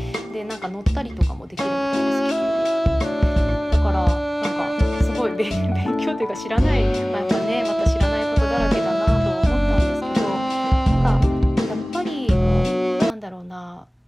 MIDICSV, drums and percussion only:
0, 0, Header, 1, 2, 480
1, 0, Start_track
1, 0, Key_signature, 2, "major"
1, 0, Tempo, 714286
1, 582, Time_signature, 4, 2, 24, 8
1, 8804, End_track
2, 0, Start_track
2, 0, Title_t, "Drums"
2, 94, Note_on_c, 9, 42, 78
2, 98, Note_on_c, 9, 37, 108
2, 161, Note_off_c, 9, 42, 0
2, 165, Note_off_c, 9, 37, 0
2, 338, Note_on_c, 9, 42, 66
2, 340, Note_on_c, 9, 37, 30
2, 405, Note_off_c, 9, 42, 0
2, 407, Note_off_c, 9, 37, 0
2, 580, Note_on_c, 9, 36, 101
2, 580, Note_on_c, 9, 42, 82
2, 647, Note_off_c, 9, 42, 0
2, 648, Note_off_c, 9, 36, 0
2, 813, Note_on_c, 9, 36, 89
2, 824, Note_on_c, 9, 42, 77
2, 881, Note_off_c, 9, 36, 0
2, 891, Note_off_c, 9, 42, 0
2, 1057, Note_on_c, 9, 42, 82
2, 1068, Note_on_c, 9, 37, 118
2, 1125, Note_off_c, 9, 42, 0
2, 1135, Note_off_c, 9, 37, 0
2, 1299, Note_on_c, 9, 42, 79
2, 1366, Note_off_c, 9, 42, 0
2, 1539, Note_on_c, 9, 42, 89
2, 1606, Note_off_c, 9, 42, 0
2, 1783, Note_on_c, 9, 42, 75
2, 1850, Note_off_c, 9, 42, 0
2, 1922, Note_on_c, 9, 36, 91
2, 1989, Note_off_c, 9, 36, 0
2, 2018, Note_on_c, 9, 42, 81
2, 2021, Note_on_c, 9, 37, 117
2, 2085, Note_off_c, 9, 42, 0
2, 2088, Note_off_c, 9, 37, 0
2, 2168, Note_on_c, 9, 36, 91
2, 2235, Note_off_c, 9, 36, 0
2, 2260, Note_on_c, 9, 36, 71
2, 2261, Note_on_c, 9, 42, 71
2, 2327, Note_off_c, 9, 36, 0
2, 2329, Note_off_c, 9, 42, 0
2, 2502, Note_on_c, 9, 42, 72
2, 2569, Note_off_c, 9, 42, 0
2, 2734, Note_on_c, 9, 36, 88
2, 2744, Note_on_c, 9, 42, 82
2, 2801, Note_off_c, 9, 36, 0
2, 2811, Note_off_c, 9, 42, 0
2, 2979, Note_on_c, 9, 42, 79
2, 2990, Note_on_c, 9, 37, 118
2, 3046, Note_off_c, 9, 42, 0
2, 3057, Note_off_c, 9, 37, 0
2, 3219, Note_on_c, 9, 46, 58
2, 3230, Note_on_c, 9, 36, 87
2, 3286, Note_off_c, 9, 46, 0
2, 3297, Note_off_c, 9, 36, 0
2, 3364, Note_on_c, 9, 36, 85
2, 3431, Note_off_c, 9, 36, 0
2, 3460, Note_on_c, 9, 42, 92
2, 3528, Note_off_c, 9, 42, 0
2, 3702, Note_on_c, 9, 42, 72
2, 3769, Note_off_c, 9, 42, 0
2, 4421, Note_on_c, 9, 36, 95
2, 4421, Note_on_c, 9, 49, 84
2, 4488, Note_off_c, 9, 49, 0
2, 4489, Note_off_c, 9, 36, 0
2, 4664, Note_on_c, 9, 42, 75
2, 4732, Note_off_c, 9, 42, 0
2, 4900, Note_on_c, 9, 42, 76
2, 4911, Note_on_c, 9, 38, 114
2, 4968, Note_off_c, 9, 42, 0
2, 4979, Note_off_c, 9, 38, 0
2, 5141, Note_on_c, 9, 42, 86
2, 5208, Note_off_c, 9, 42, 0
2, 5284, Note_on_c, 9, 36, 80
2, 5351, Note_off_c, 9, 36, 0
2, 5379, Note_on_c, 9, 42, 85
2, 5383, Note_on_c, 9, 36, 83
2, 5446, Note_off_c, 9, 42, 0
2, 5450, Note_off_c, 9, 36, 0
2, 5520, Note_on_c, 9, 42, 46
2, 5587, Note_off_c, 9, 42, 0
2, 5619, Note_on_c, 9, 42, 77
2, 5625, Note_on_c, 9, 36, 83
2, 5686, Note_off_c, 9, 42, 0
2, 5692, Note_off_c, 9, 36, 0
2, 5854, Note_on_c, 9, 42, 87
2, 5857, Note_on_c, 9, 38, 108
2, 5921, Note_off_c, 9, 42, 0
2, 5924, Note_off_c, 9, 38, 0
2, 6098, Note_on_c, 9, 36, 71
2, 6100, Note_on_c, 9, 42, 65
2, 6165, Note_off_c, 9, 36, 0
2, 6167, Note_off_c, 9, 42, 0
2, 6340, Note_on_c, 9, 36, 103
2, 6342, Note_on_c, 9, 42, 79
2, 6407, Note_off_c, 9, 36, 0
2, 6409, Note_off_c, 9, 42, 0
2, 6573, Note_on_c, 9, 36, 87
2, 6583, Note_on_c, 9, 42, 88
2, 6640, Note_off_c, 9, 36, 0
2, 6650, Note_off_c, 9, 42, 0
2, 6819, Note_on_c, 9, 42, 87
2, 6830, Note_on_c, 9, 38, 115
2, 6886, Note_off_c, 9, 42, 0
2, 6897, Note_off_c, 9, 38, 0
2, 7057, Note_on_c, 9, 42, 73
2, 7124, Note_off_c, 9, 42, 0
2, 7202, Note_on_c, 9, 36, 74
2, 7270, Note_off_c, 9, 36, 0
2, 7299, Note_on_c, 9, 42, 82
2, 7301, Note_on_c, 9, 36, 88
2, 7366, Note_off_c, 9, 42, 0
2, 7368, Note_off_c, 9, 36, 0
2, 7440, Note_on_c, 9, 42, 48
2, 7507, Note_off_c, 9, 42, 0
2, 7541, Note_on_c, 9, 42, 69
2, 7544, Note_on_c, 9, 36, 87
2, 7608, Note_off_c, 9, 42, 0
2, 7611, Note_off_c, 9, 36, 0
2, 7679, Note_on_c, 9, 36, 82
2, 7746, Note_off_c, 9, 36, 0
2, 7775, Note_on_c, 9, 42, 96
2, 7778, Note_on_c, 9, 38, 120
2, 7842, Note_off_c, 9, 42, 0
2, 7845, Note_off_c, 9, 38, 0
2, 8016, Note_on_c, 9, 42, 76
2, 8083, Note_off_c, 9, 42, 0
2, 8257, Note_on_c, 9, 42, 80
2, 8258, Note_on_c, 9, 36, 104
2, 8324, Note_off_c, 9, 42, 0
2, 8325, Note_off_c, 9, 36, 0
2, 8499, Note_on_c, 9, 42, 91
2, 8566, Note_off_c, 9, 42, 0
2, 8737, Note_on_c, 9, 42, 85
2, 8748, Note_on_c, 9, 38, 115
2, 8804, Note_off_c, 9, 38, 0
2, 8804, Note_off_c, 9, 42, 0
2, 8804, End_track
0, 0, End_of_file